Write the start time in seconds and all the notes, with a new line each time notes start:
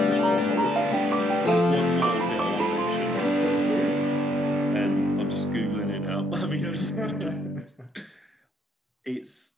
Already playing: G2 D3 G3 A3 B3 D4 G4
0.12 G3
0.19 A5
0.23 A#5
0.37 A3 B3 D4 G4
0.57 A#5
0.65 A4
0.76 F5
0.90 A3 B3 D4 G4 G5
1.12 D6
1.19 G3
1.30 G5
1.44 F3 C4 F4 A4 F5
1.73 A3
1.99 F3 C4 F4 A4 D6
2.20 B5
2.29 A4
2.39 D6
2.57 F3 C4 F4 A4 B5
2.78 C6
2.87 A3
3.14 G2 D3
3.20 G3 B3 D4 G4
3.25 D4 A4